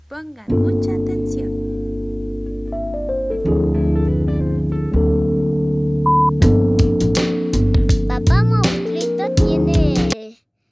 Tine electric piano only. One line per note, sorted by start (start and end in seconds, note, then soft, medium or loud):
0.48 3.41 A#3 medium
0.48 3.42 C4 medium
0.48 3.42 D4 medium
0.48 3.43 F4 medium
0.48 2.69 A4 medium
2.73 2.93 E5 medium
2.94 3.08 D5 medium
3.09 3.30 C5 medium
3.30 3.66 A4 medium
3.44 3.53 E3 medium
3.44 4.91 C4 medium
3.44 4.91 D4 medium
3.44 4.92 E4 medium
3.49 4.94 F3 medium
3.49 4.92 G#4 medium
4.92 6.38 F#3 medium
4.92 6.39 A#3 medium
4.92 6.39 C4 medium
4.92 6.40 D4 medium
4.96 6.40 A4 medium
6.40 9.33 F3 medium
6.40 9.34 A#3 medium
6.40 9.34 C4 medium
6.40 9.35 D4 medium
6.40 8.61 A4 medium
8.64 8.85 G4 medium
8.85 9.00 A4 medium
9.02 9.22 A#4 medium
9.24 9.59 C5 medium
9.36 9.45 E3 medium
9.36 10.14 C4 medium
9.36 10.14 D4 medium
9.36 10.14 E4 medium
9.41 10.14 F3 medium
9.41 10.14 G#4 medium